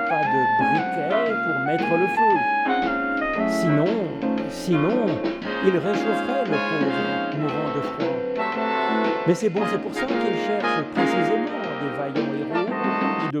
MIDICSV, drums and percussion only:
0, 0, Header, 1, 2, 480
1, 0, Start_track
1, 0, Tempo, 518583
1, 1171, Time_signature, 4, 2, 24, 8
1, 12315, End_track
2, 0, Start_track
2, 0, Title_t, "Drums"
2, 58, Note_on_c, 9, 51, 50
2, 150, Note_off_c, 9, 51, 0
2, 208, Note_on_c, 9, 36, 22
2, 208, Note_on_c, 9, 51, 75
2, 301, Note_off_c, 9, 36, 0
2, 301, Note_off_c, 9, 51, 0
2, 690, Note_on_c, 9, 36, 26
2, 694, Note_on_c, 9, 38, 76
2, 694, Note_on_c, 9, 44, 70
2, 694, Note_on_c, 9, 51, 75
2, 783, Note_off_c, 9, 36, 0
2, 786, Note_off_c, 9, 38, 0
2, 786, Note_off_c, 9, 44, 0
2, 786, Note_off_c, 9, 51, 0
2, 1023, Note_on_c, 9, 51, 53
2, 1116, Note_off_c, 9, 51, 0
2, 1166, Note_on_c, 9, 51, 66
2, 1169, Note_on_c, 9, 36, 27
2, 1258, Note_off_c, 9, 51, 0
2, 1261, Note_off_c, 9, 36, 0
2, 1650, Note_on_c, 9, 36, 19
2, 1650, Note_on_c, 9, 38, 74
2, 1650, Note_on_c, 9, 44, 60
2, 1650, Note_on_c, 9, 51, 75
2, 1743, Note_off_c, 9, 36, 0
2, 1743, Note_off_c, 9, 38, 0
2, 1743, Note_off_c, 9, 44, 0
2, 1743, Note_off_c, 9, 51, 0
2, 1983, Note_on_c, 9, 51, 49
2, 2076, Note_off_c, 9, 51, 0
2, 2129, Note_on_c, 9, 51, 69
2, 2130, Note_on_c, 9, 36, 21
2, 2222, Note_off_c, 9, 51, 0
2, 2223, Note_off_c, 9, 36, 0
2, 2609, Note_on_c, 9, 36, 23
2, 2609, Note_on_c, 9, 38, 82
2, 2609, Note_on_c, 9, 44, 57
2, 2609, Note_on_c, 9, 51, 78
2, 2702, Note_off_c, 9, 36, 0
2, 2702, Note_off_c, 9, 38, 0
2, 2702, Note_off_c, 9, 44, 0
2, 2702, Note_off_c, 9, 51, 0
2, 2935, Note_on_c, 9, 51, 55
2, 3027, Note_off_c, 9, 51, 0
2, 3085, Note_on_c, 9, 51, 72
2, 3088, Note_on_c, 9, 36, 26
2, 3178, Note_off_c, 9, 51, 0
2, 3181, Note_off_c, 9, 36, 0
2, 3571, Note_on_c, 9, 38, 77
2, 3571, Note_on_c, 9, 44, 51
2, 3571, Note_on_c, 9, 51, 67
2, 3663, Note_off_c, 9, 38, 0
2, 3663, Note_off_c, 9, 44, 0
2, 3663, Note_off_c, 9, 51, 0
2, 3901, Note_on_c, 9, 51, 52
2, 3994, Note_off_c, 9, 51, 0
2, 4049, Note_on_c, 9, 51, 78
2, 4050, Note_on_c, 9, 36, 21
2, 4142, Note_off_c, 9, 36, 0
2, 4142, Note_off_c, 9, 51, 0
2, 4528, Note_on_c, 9, 44, 64
2, 4528, Note_on_c, 9, 48, 53
2, 4621, Note_off_c, 9, 44, 0
2, 4621, Note_off_c, 9, 48, 0
2, 4689, Note_on_c, 9, 38, 72
2, 4782, Note_off_c, 9, 38, 0
2, 4848, Note_on_c, 9, 38, 93
2, 4941, Note_off_c, 9, 38, 0
2, 5011, Note_on_c, 9, 36, 83
2, 5012, Note_on_c, 9, 49, 90
2, 5104, Note_off_c, 9, 36, 0
2, 5105, Note_off_c, 9, 49, 0
2, 5491, Note_on_c, 9, 36, 27
2, 5492, Note_on_c, 9, 38, 75
2, 5492, Note_on_c, 9, 44, 63
2, 5492, Note_on_c, 9, 51, 75
2, 5584, Note_off_c, 9, 36, 0
2, 5584, Note_off_c, 9, 38, 0
2, 5584, Note_off_c, 9, 44, 0
2, 5584, Note_off_c, 9, 51, 0
2, 5818, Note_on_c, 9, 51, 50
2, 5911, Note_off_c, 9, 51, 0
2, 5972, Note_on_c, 9, 36, 30
2, 5973, Note_on_c, 9, 51, 74
2, 6065, Note_off_c, 9, 36, 0
2, 6065, Note_off_c, 9, 51, 0
2, 6299, Note_on_c, 9, 36, 101
2, 6299, Note_on_c, 9, 49, 90
2, 6391, Note_off_c, 9, 49, 0
2, 6392, Note_off_c, 9, 36, 0
2, 6447, Note_on_c, 9, 44, 61
2, 6540, Note_off_c, 9, 44, 0
2, 6771, Note_on_c, 9, 51, 56
2, 6776, Note_on_c, 9, 36, 67
2, 6864, Note_off_c, 9, 51, 0
2, 6869, Note_off_c, 9, 36, 0
2, 6927, Note_on_c, 9, 51, 75
2, 6929, Note_on_c, 9, 36, 20
2, 7020, Note_off_c, 9, 51, 0
2, 7022, Note_off_c, 9, 36, 0
2, 7087, Note_on_c, 9, 38, 32
2, 7180, Note_off_c, 9, 38, 0
2, 7244, Note_on_c, 9, 38, 53
2, 7337, Note_off_c, 9, 38, 0
2, 7403, Note_on_c, 9, 38, 75
2, 7403, Note_on_c, 9, 44, 58
2, 7403, Note_on_c, 9, 51, 78
2, 7407, Note_on_c, 9, 36, 22
2, 7496, Note_off_c, 9, 38, 0
2, 7496, Note_off_c, 9, 44, 0
2, 7496, Note_off_c, 9, 51, 0
2, 7500, Note_off_c, 9, 36, 0
2, 7732, Note_on_c, 9, 51, 55
2, 7825, Note_off_c, 9, 51, 0
2, 7885, Note_on_c, 9, 51, 68
2, 7887, Note_on_c, 9, 36, 21
2, 7978, Note_off_c, 9, 51, 0
2, 7980, Note_off_c, 9, 36, 0
2, 8369, Note_on_c, 9, 38, 85
2, 8369, Note_on_c, 9, 44, 63
2, 8369, Note_on_c, 9, 51, 86
2, 8461, Note_off_c, 9, 38, 0
2, 8461, Note_off_c, 9, 44, 0
2, 8461, Note_off_c, 9, 51, 0
2, 8701, Note_on_c, 9, 51, 57
2, 8794, Note_off_c, 9, 51, 0
2, 8851, Note_on_c, 9, 36, 25
2, 8852, Note_on_c, 9, 51, 75
2, 8944, Note_off_c, 9, 36, 0
2, 8944, Note_off_c, 9, 51, 0
2, 9330, Note_on_c, 9, 36, 29
2, 9331, Note_on_c, 9, 38, 73
2, 9331, Note_on_c, 9, 44, 51
2, 9331, Note_on_c, 9, 51, 79
2, 9423, Note_off_c, 9, 36, 0
2, 9423, Note_off_c, 9, 38, 0
2, 9423, Note_off_c, 9, 44, 0
2, 9423, Note_off_c, 9, 51, 0
2, 9661, Note_on_c, 9, 51, 53
2, 9753, Note_off_c, 9, 51, 0
2, 9809, Note_on_c, 9, 36, 27
2, 9812, Note_on_c, 9, 51, 78
2, 9902, Note_off_c, 9, 36, 0
2, 9905, Note_off_c, 9, 51, 0
2, 10136, Note_on_c, 9, 36, 102
2, 10137, Note_on_c, 9, 49, 96
2, 10229, Note_off_c, 9, 36, 0
2, 10229, Note_off_c, 9, 49, 0
2, 10289, Note_on_c, 9, 44, 63
2, 10381, Note_off_c, 9, 44, 0
2, 10615, Note_on_c, 9, 51, 57
2, 10708, Note_off_c, 9, 51, 0
2, 10768, Note_on_c, 9, 36, 26
2, 10769, Note_on_c, 9, 51, 68
2, 10861, Note_off_c, 9, 36, 0
2, 10862, Note_off_c, 9, 51, 0
2, 11247, Note_on_c, 9, 36, 25
2, 11252, Note_on_c, 9, 38, 77
2, 11252, Note_on_c, 9, 44, 56
2, 11252, Note_on_c, 9, 51, 73
2, 11340, Note_off_c, 9, 36, 0
2, 11345, Note_off_c, 9, 38, 0
2, 11345, Note_off_c, 9, 44, 0
2, 11345, Note_off_c, 9, 51, 0
2, 11730, Note_on_c, 9, 48, 61
2, 11823, Note_off_c, 9, 48, 0
2, 11885, Note_on_c, 9, 48, 73
2, 11977, Note_off_c, 9, 48, 0
2, 12043, Note_on_c, 9, 48, 97
2, 12136, Note_off_c, 9, 48, 0
2, 12207, Note_on_c, 9, 38, 63
2, 12207, Note_on_c, 9, 44, 71
2, 12300, Note_off_c, 9, 38, 0
2, 12300, Note_off_c, 9, 44, 0
2, 12315, End_track
0, 0, End_of_file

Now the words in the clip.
pas de briquet pour mettre le feu. Sinon, sinon, il réchaufferait le pauvre mourant de froid. Mais c'est bon, c'est pour ça qu'il cherche précisément des vaillants héros et de